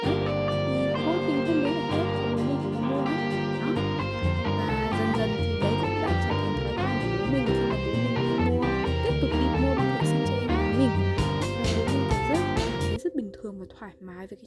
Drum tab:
HH |--------|--------|--------|--------|
SD |--------|--------|--------|--------|
BD |--------|--------|--------|--------|

HH |--------|--------|xxxxxxxx|
SD |--------|--------|--o---o-|
BD |--------|--------|o-o-o-o-|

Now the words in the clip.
Đấy, thì vô tình hôm đấy là hết, thì bố mình phải đi mua ấy. Đó và dần dần thì đấy cũng đã trở thành thói quen của bố mình khi mà bố mình đi mua, tiếp tục đi mua băng vệ sinh cho em gái mình. Và bố mình, kiểu, rất cảm thấy rất bình thường và thoải mái với cái